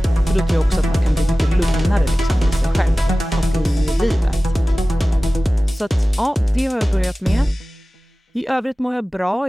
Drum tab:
CC |--------------------------------|--------------------------------|x-------------------------------|--------------------------------|
RD |x---x---x---x---x---x-x-x---xxxx|x---x-x-x-x-x---x---x---x-x---x-|x---x---x---x---x---x-x-x---x---|x---x---x---x---x---x---x---x---|
HH |x-x-o-x-x-x-o-x-x-x-o-x-x-x-o-x-|x-x-o-x-x-x-o-x-x-x-o-x-x-x-o-x-|x-x-o-x-x-x-o-x-x-x-o-x-x-x-o-x-|x-x-o-x-x-x-o-x-x-x-o-x-x-x-o-x-|
SD |--------o---------o-----o---oooo|----o-o-o-o-o---o---o-----o-----|--------o---------o-----o---o---|--------o-o-------------o-------|
BD |o-------o-------o-------o-------|o-------o-------o---------------|o-------o-------o-------o-------|o-------o-------o-------o-------|

CC |x-------------------------------|
RD |--------------------------------|
HH |--------------------------------|
SD |--------------------------------|
BD |o-------------------------------|